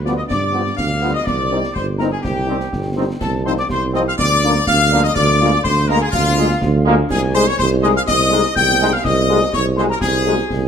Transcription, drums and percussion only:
0.06 snare
0.31 concert bass drum, snare
0.67 snare
0.78 concert bass drum, snare
1.27 concert bass drum, snare
1.63 snare
1.76 concert bass drum, snare
2.00 snare
2.25 concert bass drum, snare
2.60 snare
2.73 concert bass drum, snare
3.21 concert bass drum, snare, crash
3.57 snare
3.70 concert bass drum, snare
3.94 snare
4.19 concert bass drum, snare
4.55 snare
4.67 concert bass drum, snare
5.16 concert bass drum, snare
5.52 snare
5.65 concert bass drum, snare
5.89 snare
6.13 concert bass drum, snare
6.62 concert bass drum, snare
7.11 concert bass drum, snare, crash
7.47 snare
7.59 concert bass drum, snare
7.83 snare
8.08 concert bass drum, snare
8.44 snare
8.56 concert bass drum, snare
9.05 concert bass drum, snare
9.41 snare
9.53 concert bass drum, snare
9.78 snare
10.01 concert bass drum, snare
10.38 snare
10.50 concert bass drum, snare

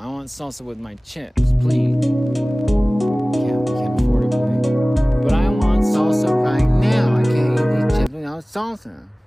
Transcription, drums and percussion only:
1.37 kick, closed hi-hat
1.71 closed hi-hat
2.02 closed hi-hat
2.35 closed hi-hat
2.68 kick, closed hi-hat
3.00 closed hi-hat
3.33 closed hi-hat
3.67 closed hi-hat
3.99 kick, closed hi-hat
4.32 closed hi-hat
4.64 closed hi-hat
4.96 kick, closed hi-hat
5.29 kick, closed hi-hat
5.62 kick, closed hi-hat
5.94 closed hi-hat
6.27 closed hi-hat
6.59 kick, closed hi-hat
6.92 closed hi-hat
7.24 closed hi-hat
7.57 closed hi-hat
7.89 kick, closed hi-hat

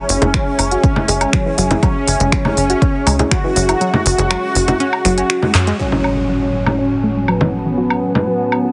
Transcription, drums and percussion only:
0.09 open hi-hat
0.22 closed hi-hat, low conga
0.34 finger snap, kick, closed hi-hat
0.59 open hi-hat, low woodblock
0.71 closed hi-hat
0.84 kick, closed hi-hat
0.96 low conga
1.08 open hi-hat
1.21 closed hi-hat, low woodblock
1.33 finger snap, kick, closed hi-hat
1.58 open hi-hat
1.71 closed hi-hat, low conga
1.83 kick, closed hi-hat, low woodblock
2.08 open hi-hat
2.20 closed hi-hat
2.32 finger snap, kick, closed hi-hat
2.45 low conga, low woodblock
2.57 open hi-hat
2.70 closed hi-hat
2.82 kick, closed hi-hat
3.07 open hi-hat, low woodblock
3.19 closed hi-hat, low conga
3.31 finger snap, kick, closed hi-hat
3.56 open hi-hat
3.69 closed hi-hat, low woodblock
3.81 closed hi-hat
3.94 low conga
4.06 open hi-hat
4.18 closed hi-hat
4.31 finger snap, closed hi-hat, low woodblock
4.55 open hi-hat
4.68 closed hi-hat, low conga
4.80 closed hi-hat
4.93 low woodblock
5.05 finger snap, open hi-hat
5.18 closed hi-hat
5.30 finger snap, closed hi-hat
5.43 low conga
5.55 clap, open hi-hat, low woodblock
5.67 closed hi-hat
5.92 low conga
6.04 low woodblock
6.66 low conga, low woodblock
7.28 low woodblock
7.41 low conga
7.90 low woodblock
8.15 low conga
8.52 low woodblock

